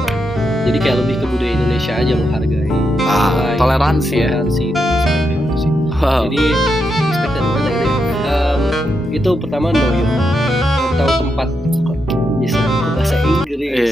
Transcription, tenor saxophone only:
0, 0, Header, 1, 2, 480
1, 0, Start_track
1, 0, Tempo, 586510
1, 291, Time_signature, 4, 2, 24, 8
1, 11002, End_track
2, 0, Start_track
2, 0, Title_t, "Tenor saxophone"
2, 0, Program_c, 0, 66
2, 41, Note_on_c, 0, 58, 79
2, 292, Note_on_c, 0, 57, 85
2, 304, Note_off_c, 0, 58, 0
2, 654, Note_off_c, 0, 57, 0
2, 657, Note_on_c, 0, 55, 71
2, 1007, Note_on_c, 0, 54, 72
2, 1019, Note_off_c, 0, 55, 0
2, 1969, Note_off_c, 0, 54, 0
2, 2446, Note_on_c, 0, 60, 76
2, 2683, Note_on_c, 0, 58, 71
2, 2696, Note_off_c, 0, 60, 0
2, 2927, Note_off_c, 0, 58, 0
2, 3889, Note_on_c, 0, 65, 92
2, 4113, Note_off_c, 0, 65, 0
2, 4145, Note_on_c, 0, 63, 76
2, 4284, Note_off_c, 0, 63, 0
2, 5214, Note_on_c, 0, 70, 88
2, 5335, Note_on_c, 0, 72, 101
2, 5348, Note_off_c, 0, 70, 0
2, 5461, Note_on_c, 0, 69, 90
2, 5473, Note_off_c, 0, 72, 0
2, 5576, Note_on_c, 0, 67, 78
2, 5588, Note_off_c, 0, 69, 0
2, 5649, Note_on_c, 0, 69, 98
2, 5661, Note_off_c, 0, 67, 0
2, 5732, Note_on_c, 0, 67, 85
2, 5744, Note_off_c, 0, 69, 0
2, 5820, Note_on_c, 0, 65, 87
2, 5833, Note_off_c, 0, 67, 0
2, 5945, Note_on_c, 0, 61, 80
2, 5957, Note_off_c, 0, 65, 0
2, 6060, Note_on_c, 0, 60, 77
2, 6072, Note_off_c, 0, 61, 0
2, 6182, Note_on_c, 0, 62, 86
2, 6194, Note_off_c, 0, 60, 0
2, 6293, Note_on_c, 0, 58, 86
2, 6305, Note_off_c, 0, 62, 0
2, 6422, Note_on_c, 0, 60, 79
2, 6434, Note_off_c, 0, 58, 0
2, 6534, Note_on_c, 0, 58, 76
2, 6546, Note_off_c, 0, 60, 0
2, 6650, Note_on_c, 0, 56, 77
2, 6662, Note_off_c, 0, 58, 0
2, 6766, Note_on_c, 0, 55, 85
2, 6779, Note_off_c, 0, 56, 0
2, 6897, Note_on_c, 0, 53, 70
2, 6909, Note_off_c, 0, 55, 0
2, 7017, Note_on_c, 0, 55, 80
2, 7029, Note_off_c, 0, 53, 0
2, 7132, Note_off_c, 0, 55, 0
2, 7137, Note_on_c, 0, 51, 80
2, 7207, Note_off_c, 0, 51, 0
2, 7976, Note_on_c, 0, 62, 81
2, 8102, Note_on_c, 0, 53, 66
2, 8114, Note_off_c, 0, 62, 0
2, 8204, Note_on_c, 0, 57, 88
2, 8217, Note_off_c, 0, 53, 0
2, 8330, Note_on_c, 0, 61, 79
2, 8343, Note_off_c, 0, 57, 0
2, 8458, Note_on_c, 0, 62, 91
2, 8470, Note_off_c, 0, 61, 0
2, 8580, Note_on_c, 0, 59, 86
2, 8592, Note_off_c, 0, 62, 0
2, 8692, Note_on_c, 0, 61, 98
2, 8705, Note_off_c, 0, 59, 0
2, 8819, Note_on_c, 0, 60, 82
2, 8831, Note_off_c, 0, 61, 0
2, 8939, Note_on_c, 0, 59, 74
2, 8951, Note_off_c, 0, 60, 0
2, 9058, Note_off_c, 0, 59, 0
2, 9066, Note_on_c, 0, 64, 96
2, 9133, Note_off_c, 0, 64, 0
2, 10255, Note_on_c, 0, 62, 79
2, 10370, Note_on_c, 0, 60, 78
2, 10382, Note_off_c, 0, 62, 0
2, 10486, Note_on_c, 0, 52, 64
2, 10499, Note_off_c, 0, 60, 0
2, 10596, Note_on_c, 0, 55, 84
2, 10609, Note_off_c, 0, 52, 0
2, 10723, Note_on_c, 0, 59, 77
2, 10735, Note_off_c, 0, 55, 0
2, 10838, Note_on_c, 0, 60, 81
2, 10850, Note_off_c, 0, 59, 0
2, 10973, Note_on_c, 0, 61, 79
2, 10985, Note_off_c, 0, 60, 0
2, 11002, Note_off_c, 0, 61, 0
2, 11002, End_track
0, 0, End_of_file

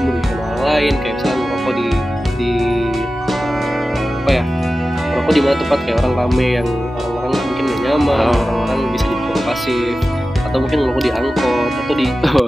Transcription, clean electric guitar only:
0, 0, Header, 1, 2, 480
1, 0, Start_track
1, 0, Tempo, 674157
1, 168, Time_signature, 6, 3, 24, 8
1, 8827, End_track
2, 0, Start_track
2, 0, Title_t, "Clean electric guitar"
2, 0, Program_c, 0, 27
2, 0, Note_on_c, 0, 47, 79
2, 0, Note_on_c, 0, 59, 60
2, 0, Note_on_c, 0, 64, 61
2, 0, Note_on_c, 0, 66, 60
2, 166, Note_off_c, 0, 47, 0
2, 169, Note_off_c, 0, 66, 0
2, 169, Note_on_c, 0, 45, 81
2, 172, Note_on_c, 0, 66, 74
2, 213, Note_off_c, 0, 59, 0
2, 213, Note_off_c, 0, 64, 0
2, 413, Note_on_c, 0, 61, 64
2, 648, Note_off_c, 0, 66, 0
2, 650, Note_on_c, 0, 66, 65
2, 882, Note_off_c, 0, 61, 0
2, 891, Note_on_c, 0, 61, 66
2, 1125, Note_on_c, 0, 56, 57
2, 1357, Note_off_c, 0, 66, 0
2, 1360, Note_on_c, 0, 66, 64
2, 1593, Note_off_c, 0, 45, 0
2, 1596, Note_on_c, 0, 47, 84
2, 1601, Note_off_c, 0, 66, 0
2, 1604, Note_on_c, 0, 66, 68
2, 1655, Note_off_c, 0, 56, 0
2, 1658, Note_off_c, 0, 61, 0
2, 1845, Note_on_c, 0, 62, 61
2, 2086, Note_off_c, 0, 66, 0
2, 2089, Note_on_c, 0, 66, 70
2, 2328, Note_off_c, 0, 62, 0
2, 2575, Note_on_c, 0, 59, 66
2, 2810, Note_off_c, 0, 66, 0
2, 2813, Note_on_c, 0, 66, 60
2, 3044, Note_off_c, 0, 47, 0
2, 3047, Note_on_c, 0, 40, 76
2, 3050, Note_off_c, 0, 66, 0
2, 3053, Note_on_c, 0, 64, 61
2, 3289, Note_off_c, 0, 59, 0
2, 3289, Note_on_c, 0, 59, 67
2, 3519, Note_off_c, 0, 64, 0
2, 3528, Note_on_c, 0, 64, 68
2, 3761, Note_off_c, 0, 59, 0
2, 3764, Note_on_c, 0, 59, 68
2, 4011, Note_on_c, 0, 56, 58
2, 4238, Note_off_c, 0, 64, 0
2, 4247, Note_on_c, 0, 64, 59
2, 4487, Note_on_c, 0, 47, 82
2, 4489, Note_off_c, 0, 64, 0
2, 4490, Note_off_c, 0, 40, 0
2, 4492, Note_on_c, 0, 66, 63
2, 4539, Note_off_c, 0, 56, 0
2, 4726, Note_off_c, 0, 59, 0
2, 4728, Note_on_c, 0, 63, 62
2, 4955, Note_off_c, 0, 66, 0
2, 4964, Note_on_c, 0, 66, 66
2, 5198, Note_off_c, 0, 63, 0
2, 5207, Note_on_c, 0, 63, 70
2, 5447, Note_on_c, 0, 57, 60
2, 5675, Note_off_c, 0, 66, 0
2, 5683, Note_on_c, 0, 66, 59
2, 5922, Note_off_c, 0, 47, 0
2, 5925, Note_off_c, 0, 66, 0
2, 5925, Note_on_c, 0, 45, 87
2, 5928, Note_on_c, 0, 64, 72
2, 5977, Note_off_c, 0, 57, 0
2, 5977, Note_off_c, 0, 63, 0
2, 6158, Note_on_c, 0, 61, 63
2, 6393, Note_off_c, 0, 64, 0
2, 6402, Note_on_c, 0, 64, 70
2, 6639, Note_off_c, 0, 61, 0
2, 6648, Note_on_c, 0, 61, 66
2, 6883, Note_on_c, 0, 59, 59
2, 7120, Note_off_c, 0, 64, 0
2, 7129, Note_on_c, 0, 64, 64
2, 7366, Note_off_c, 0, 45, 0
2, 7369, Note_on_c, 0, 47, 78
2, 7370, Note_off_c, 0, 64, 0
2, 7376, Note_on_c, 0, 66, 72
2, 7415, Note_off_c, 0, 59, 0
2, 7418, Note_off_c, 0, 61, 0
2, 7607, Note_on_c, 0, 63, 62
2, 7837, Note_off_c, 0, 66, 0
2, 7846, Note_on_c, 0, 66, 71
2, 8085, Note_off_c, 0, 63, 0
2, 8094, Note_on_c, 0, 63, 69
2, 8331, Note_on_c, 0, 59, 62
2, 8567, Note_off_c, 0, 66, 0
2, 8575, Note_on_c, 0, 66, 62
2, 8811, Note_off_c, 0, 47, 0
2, 8814, Note_off_c, 0, 66, 0
2, 8827, Note_off_c, 0, 59, 0
2, 8827, Note_off_c, 0, 63, 0
2, 8827, End_track
0, 0, End_of_file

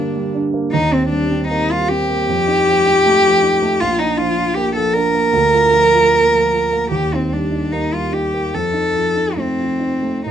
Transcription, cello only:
0, 0, Header, 1, 2, 480
1, 0, Start_track
1, 0, Key_signature, -2, "major"
1, 0, Tempo, 773196
1, 444, Time_signature, 4, 2, 24, 8
1, 3804, Tempo, 801068
1, 5244, Tempo, 867052
1, 6226, End_track
2, 0, Start_track
2, 0, Title_t, "Cello"
2, 0, Program_c, 0, 42
2, 0, Note_on_c, 0, 62, 76
2, 213, Note_off_c, 0, 62, 0
2, 443, Note_on_c, 0, 63, 84
2, 579, Note_on_c, 0, 60, 75
2, 588, Note_off_c, 0, 63, 0
2, 676, Note_off_c, 0, 60, 0
2, 680, Note_on_c, 0, 62, 76
2, 917, Note_off_c, 0, 62, 0
2, 920, Note_on_c, 0, 63, 81
2, 1067, Note_on_c, 0, 65, 79
2, 1076, Note_off_c, 0, 63, 0
2, 1171, Note_on_c, 0, 67, 103
2, 1181, Note_off_c, 0, 65, 0
2, 2360, Note_on_c, 0, 65, 84
2, 2369, Note_off_c, 0, 67, 0
2, 2477, Note_on_c, 0, 63, 74
2, 2487, Note_off_c, 0, 65, 0
2, 2590, Note_on_c, 0, 65, 75
2, 2599, Note_off_c, 0, 63, 0
2, 2822, Note_on_c, 0, 67, 80
2, 2831, Note_off_c, 0, 65, 0
2, 2947, Note_off_c, 0, 67, 0
2, 2953, Note_on_c, 0, 69, 72
2, 3062, Note_on_c, 0, 70, 93
2, 3071, Note_off_c, 0, 69, 0
2, 4272, Note_off_c, 0, 70, 0
2, 4276, Note_on_c, 0, 67, 75
2, 4415, Note_on_c, 0, 60, 62
2, 4424, Note_off_c, 0, 67, 0
2, 4522, Note_on_c, 0, 62, 54
2, 4531, Note_off_c, 0, 60, 0
2, 4759, Note_on_c, 0, 63, 61
2, 4768, Note_off_c, 0, 62, 0
2, 4887, Note_on_c, 0, 65, 59
2, 4896, Note_off_c, 0, 63, 0
2, 5005, Note_on_c, 0, 67, 66
2, 5014, Note_off_c, 0, 65, 0
2, 5252, Note_on_c, 0, 69, 67
2, 5261, Note_off_c, 0, 67, 0
2, 5716, Note_on_c, 0, 60, 58
2, 5725, Note_off_c, 0, 69, 0
2, 6204, Note_off_c, 0, 60, 0
2, 6207, Note_on_c, 0, 63, 59
2, 6226, Note_off_c, 0, 63, 0
2, 6226, End_track
0, 0, End_of_file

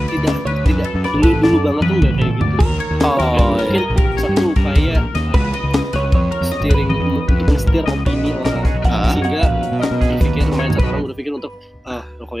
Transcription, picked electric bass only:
0, 0, Header, 1, 2, 480
1, 0, Start_track
1, 0, Tempo, 389610
1, 1545, Time_signature, 7, 3, 24, 8
1, 15088, End_track
2, 0, Start_track
2, 0, Title_t, "Picked electric bass"
2, 0, Program_c, 0, 34
2, 212, Note_on_c, 0, 38, 85
2, 428, Note_off_c, 0, 38, 0
2, 563, Note_on_c, 0, 38, 99
2, 782, Note_off_c, 0, 38, 0
2, 805, Note_on_c, 0, 42, 97
2, 1023, Note_off_c, 0, 42, 0
2, 1168, Note_on_c, 0, 42, 103
2, 1280, Note_off_c, 0, 42, 0
2, 1402, Note_on_c, 0, 33, 90
2, 1516, Note_off_c, 0, 33, 0
2, 1525, Note_on_c, 0, 33, 92
2, 1847, Note_off_c, 0, 33, 0
2, 1878, Note_on_c, 0, 42, 95
2, 2098, Note_off_c, 0, 42, 0
2, 2228, Note_on_c, 0, 42, 95
2, 2452, Note_off_c, 0, 42, 0
2, 2486, Note_on_c, 0, 38, 94
2, 2572, Note_off_c, 0, 38, 0
2, 2580, Note_on_c, 0, 33, 92
2, 2807, Note_off_c, 0, 33, 0
2, 2957, Note_on_c, 0, 38, 85
2, 3176, Note_off_c, 0, 38, 0
2, 3210, Note_on_c, 0, 39, 98
2, 3423, Note_off_c, 0, 39, 0
2, 3577, Note_on_c, 0, 39, 86
2, 3787, Note_off_c, 0, 39, 0
2, 3937, Note_on_c, 0, 39, 86
2, 4147, Note_off_c, 0, 39, 0
2, 4179, Note_on_c, 0, 43, 106
2, 4387, Note_off_c, 0, 43, 0
2, 4554, Note_on_c, 0, 43, 103
2, 4651, Note_off_c, 0, 43, 0
2, 4801, Note_on_c, 0, 34, 92
2, 4895, Note_off_c, 0, 34, 0
2, 4903, Note_on_c, 0, 34, 84
2, 5214, Note_off_c, 0, 34, 0
2, 5286, Note_on_c, 0, 43, 97
2, 5482, Note_off_c, 0, 43, 0
2, 5619, Note_on_c, 0, 43, 103
2, 5827, Note_off_c, 0, 43, 0
2, 5863, Note_on_c, 0, 39, 101
2, 5964, Note_off_c, 0, 39, 0
2, 5995, Note_on_c, 0, 34, 86
2, 6195, Note_off_c, 0, 34, 0
2, 6345, Note_on_c, 0, 39, 91
2, 6550, Note_off_c, 0, 39, 0
2, 6577, Note_on_c, 0, 37, 106
2, 6785, Note_off_c, 0, 37, 0
2, 6941, Note_on_c, 0, 37, 90
2, 7147, Note_off_c, 0, 37, 0
2, 7312, Note_on_c, 0, 37, 103
2, 7513, Note_off_c, 0, 37, 0
2, 7547, Note_on_c, 0, 41, 98
2, 7750, Note_off_c, 0, 41, 0
2, 7900, Note_on_c, 0, 41, 100
2, 8001, Note_off_c, 0, 41, 0
2, 8140, Note_on_c, 0, 32, 86
2, 8241, Note_off_c, 0, 32, 0
2, 8263, Note_on_c, 0, 32, 102
2, 8572, Note_off_c, 0, 32, 0
2, 8624, Note_on_c, 0, 41, 97
2, 8828, Note_off_c, 0, 41, 0
2, 8974, Note_on_c, 0, 41, 93
2, 9183, Note_off_c, 0, 41, 0
2, 9212, Note_on_c, 0, 37, 93
2, 9317, Note_off_c, 0, 37, 0
2, 9331, Note_on_c, 0, 32, 88
2, 9541, Note_off_c, 0, 32, 0
2, 9691, Note_on_c, 0, 37, 85
2, 9901, Note_off_c, 0, 37, 0
2, 9932, Note_on_c, 0, 35, 86
2, 10153, Note_off_c, 0, 35, 0
2, 10153, Note_on_c, 0, 34, 80
2, 10267, Note_off_c, 0, 34, 0
2, 10407, Note_on_c, 0, 34, 83
2, 10515, Note_off_c, 0, 34, 0
2, 10526, Note_on_c, 0, 35, 84
2, 10634, Note_off_c, 0, 35, 0
2, 10767, Note_on_c, 0, 35, 92
2, 10875, Note_off_c, 0, 35, 0
2, 10892, Note_on_c, 0, 34, 103
2, 11208, Note_off_c, 0, 34, 0
2, 11257, Note_on_c, 0, 42, 93
2, 11466, Note_off_c, 0, 42, 0
2, 11610, Note_on_c, 0, 34, 85
2, 11823, Note_off_c, 0, 34, 0
2, 11972, Note_on_c, 0, 47, 77
2, 12080, Note_off_c, 0, 47, 0
2, 12212, Note_on_c, 0, 47, 84
2, 12530, Note_off_c, 0, 47, 0
2, 12575, Note_on_c, 0, 39, 86
2, 13208, Note_off_c, 0, 39, 0
2, 13298, Note_on_c, 0, 35, 76
2, 13524, Note_off_c, 0, 35, 0
2, 15088, End_track
0, 0, End_of_file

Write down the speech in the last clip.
tidak tidak dulu dulu banget tuh nggak kayak gitu. Cuma Oh, iya. mungkin salah satu upaya em, steering untuk nge-steer opini orang Ah, sehingga berpikir mindset orang berpikir untuk ah rokok